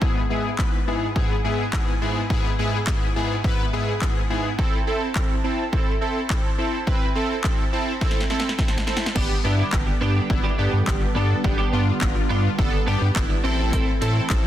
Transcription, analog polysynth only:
0.01 G#2 B3 E4 G#4
0.30 G#2 B3 E4 G#4
0.59 G#2 B3 E4 B4
0.87 G#2 B3 E4 G#4
1.16 G#2 B3 E4 G#4
1.44 G#2 B3 E4 G#4
1.73 G#2 B3 E4 G#4
2.01 G#2 B3 E4 G#4
2.30 G#2 B3 E4 G#4
2.59 G#2 B3 E4 G#4
2.87 B3 E4
3.16 G#2 B3 E4 G#4
3.44 G#2 B3 E4 B4
3.73 G#2 B3 E4 G#4
4.02 G#2 E4 G#4
4.30 G#2 B3 E4 G#4
4.58 C4 E4 A4
4.87 C4 E4 A4
5.15 C4 A4
5.44 C4 E4 A4
5.72 C4 E4 A4
6.01 C4 E4 A4
6.30 C4 E4 A4
6.58 C4 E4 A4
6.87 C4 E4 B4
7.15 C4 E4 A4
7.44 C4 E4 A4
7.73 C4 E4 A4
8.01 C4 E4 A4
8.30 C4 E4 A4
8.58 C4 E4 A4
8.87 C4 E4 A4
9.15 B3 D4 G4
9.44 B3 D4 E4
9.72 B3 D4 G4
10.01 B3 D4 G4
10.30 B3 D4 E4
10.58 B3 D4 G4
10.87 B3 D4 G4
11.16 B3 D4 A4
11.44 B3 D4 G4
11.73 B3 D4 F4
12.01 B3 D4 F4
12.30 B3 D4 F4
12.58 B3 D4 A4
12.87 B3 D4 G4
13.15 B3 D4 E4
13.44 C4 E4 A4
14.01 C4 E4 A4
14.30 C4 E4 A4

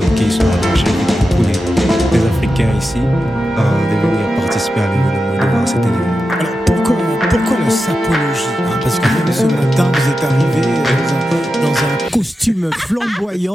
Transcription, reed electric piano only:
0.07 A3
0.40 A3
0.63 E4
1.31 F3
1.67 C4
1.77 F3
1.89 E4
2.00 F4
2.12 E3
2.34 C3
3.03 C3
3.13 E3
3.25 A#2
3.36 A#3
3.58 C3
3.71 E3
4.04 E3
4.27 A#3
4.95 C3
5.30 G3
5.40 C3
5.53 A#3
5.63 C4
5.76 A#2
5.99 F3
6.66 F3
6.77 A3
6.89 E3
7.00 E4
7.22 F3
7.35 A3
7.68 A3
7.90 E4
8.58 F3
8.94 F3
9.04 A3
9.17 F3
9.27 F3
9.39 A3
9.62 C3
10.30 C3
10.40 E3
10.53 A#2
10.63 A#3
10.86 C3
10.98 E3
11.31 E3
11.54 A#3

